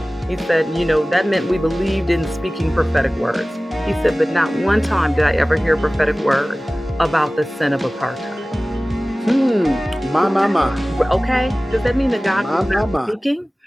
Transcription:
Already playing: G#3 C#4 F4 A#4 G#5 C#6
0.01 G#1 A#4
0.22 kick, ride
0.38 C#5, snare, ride
0.75 F1 G#3 C#4 F4 F5, ride
0.97 ride
1.12 G#4, snare, ride
1.33 A#4, snare, ride
1.49 F1 G#3 C#4 G#4, ride
1.70 C#5, snare, ride
1.86 C#2, snare, ride
2.07 F5, ride
2.23 G#1 G#3 C#4 A#4, snare, ride
2.44 G#4
2.59 D#2 F#3 A#3 C#4 D#4 A#4 F5, kick, ride
2.64 F4
2.81 A#4
2.97 C#2 C#5, kick, ride
3.34 D#5, snare, ride
3.55 ride
3.70 A#1 F#3 A#3 C#4 D#4 F#5, ride
3.93 kick
4.09 C#4 A#4, ride
4.29 C#5
4.46 ride
4.67 D#2 D#5
4.83 snare, open hi-hat
5.04 F#5
5.15 C4
5.20 A#3, kick, ride
5.41 A#4
5.56 A#1 G#3 C#4 F4 G#4 G#5 C#6, kick, ride
5.61 F4
5.78 G#4
5.94 G#1 A#4, kick, ride
6.17 snare
6.31 C#5, snare, ride
6.67 F1 G#3 C#4 F5, kick, ride
6.73 F4
6.89 kick
7.05 G#4, ride
7.26 A#4, ride
7.42 ride
7.63 C#5
7.79 snare, ride
8.00 F5, ride
8.16 G#3, snare, ride
8.37 G#4
8.52 A#1 G#3 A#3 C#4 F#4 G#4, kick, ride
8.58 F#4
8.75 G#4
8.91 G#1 A#4, kick, ride
9.28 C#5, snare, ride
9.49 ride
9.63 F1 G#3 A#3 C#4 D#4 F#5, ride
9.69 F#4
9.86 kick
10.01 C#4 G#4, ride
10.23 A#4
10.39 ride
10.60 A#1 C#5
10.76 snare, open hi-hat
10.97 F#5
11.13 A#3, kick, ride
11.34 G#4
11.48 A#1 G#3 C#4 F4 G#4 A#4, kick, ride
11.54 F4
11.71 G#4
11.87 G#1 A#4, kick, ride
12.10 snare
12.24 C#5, snare, ride
12.59 F1 G#3 C#4 F5, kick, ride
12.65 F4
12.82 kick

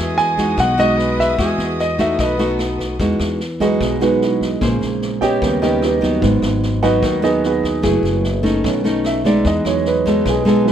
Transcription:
Already playing: E2 E3 G#3 F#4 G#4 E5 D#6
0.17 G#5, snare
0.38 G#3 D#4 F#4, kick, snare
0.57 B1 B2 F#4 F#5, kick, cross-stick, snare
0.78 G#3 D#4 F#4 D#5, snare
0.97 B4, snare
1.19 E5, kick, snare
1.38 E2 E3 G#3 F#4 G#4, kick, cross-stick, snare
1.58 E2, snare
1.79 D#5, snare
1.98 A3 D#4 F#4 E5, kick, snare
2.18 B1 B2 B3 A4 B4 D#5, kick, cross-stick, snare
2.39 A3 D#4 F#4, snare
2.59 cross-stick, snare
2.79 kick, snare
2.99 E2 E3 G#3 D#4 F#4, kick, snare
3.19 E2, cross-stick, snare
3.40 snare
3.60 F#3 G#3 D#4 F#4 G#4 B4 D#5, kick, snare
3.80 B1 B2, kick, cross-stick, snare
4.01 G#3 B3 D#4 F#4 G#4 B4, snare
4.21 G#3 D#4 E4 G#4, snare
4.41 kick, snare
4.60 A#1 C#3 G#3 A#3 C#4 G#4 C5, kick, cross-stick, snare
4.81 A#1, snare
5.02 snare
5.21 B3 C#4 G4 C#5 D#5 G5, kick, snare
5.41 D#2 C#3 D#3 G3 B3, kick, cross-stick, snare
5.62 B3 C#4 D#4 G4 A#4 B4 D#5, snare
5.82 B3 D#4 G4 B4, cross-stick, snare
6.01 F#3 B3 D#4, kick, snare
6.21 G#1 G#2 D#3 F#3 B3, kick, snare
6.42 G#1, cross-stick, snare
6.62 snare
6.83 F#3 B3 D#4 F#4 B4 D#5 F#5, kick, snare
7.02 D#2 D#3, kick, cross-stick, snare
7.22 F#3 B3 D#4 G#4 B4 D#5, snare
7.43 B3 F#4 G#4 B4, snare
7.63 kick, snare
7.82 F#1 E3 F#3 A3 E4 G#4, kick, cross-stick, snare
8.03 F#1, snare
8.24 snare
8.43 A3 C#4 D#4, kick, snare
8.63 B1 B2 D#3 A3 C#4, kick, cross-stick, snare
8.84 A3 C#4 D#4, snare
9.05 E5, cross-stick, snare
9.25 G#3 B3 D#4 D5, kick, snare
9.44 E2 E3 D#5, kick, snare
9.65 E2 F#3 G#3 D#4 C#5, cross-stick, snare
9.85 B4, snare
10.06 G#3 B3 D#4 A4, kick, snare
10.25 B1 B2 G#4, kick, cross-stick, snare
10.45 G#3 B3 D#4 A4, snare
10.65 F#3 G#3 D#4 B4, snare

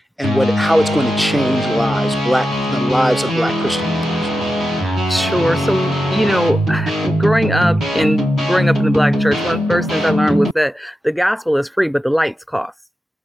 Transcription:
0.24 G#2
0.43 G#3
0.61 C4
0.80 D#3
0.99 G#3
1.17 D#3
1.37 G#3
1.56 C4
1.74 C#3
1.94 G#3
2.12 C#4
2.33 C#3
2.52 G#3
2.71 C#3
2.90 G#3
3.10 C#4
3.29 E3
3.47 G#3
3.67 B3
3.84 E3
4.03 G#3
4.22 E3
4.41 G#3
4.60 B3
4.79 F#2
4.97 F#3
5.16 A3
5.35 C#3
5.54 F#3
5.73 C#3
5.91 F#3
6.11 A3
6.29 G#2 D#3 G#3
6.48 G#2 D#3
6.68 G#2 D#3
6.87 G#2 D#3 G#3
7.06 G#2 D#3
7.24 G#2 D#3
7.43 G#2 D#3
7.61 G#2 D#3
7.81 C#3 G#3 C#4
8.01 C#3 G#3
8.18 C#3 G#3
8.38 C#3 G#3 C#4
8.55 C#3 G#3
8.75 C#3 G#3
8.95 C#3 G#3
9.14 C#3 G#3
9.32 E3 G#3 B3
9.51 E3 G#3
9.70 E3 G#3
9.89 E3 G#3 B3
10.08 E3 G#3
10.28 E3 G#3
10.45 E3 G#3

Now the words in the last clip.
and what how it's going to change lives, black the lives of black Christian leaders. Sure. So, you know, growing up in growing up in the black church, one of the first things I learned was that the gospel is free, but the lights cost.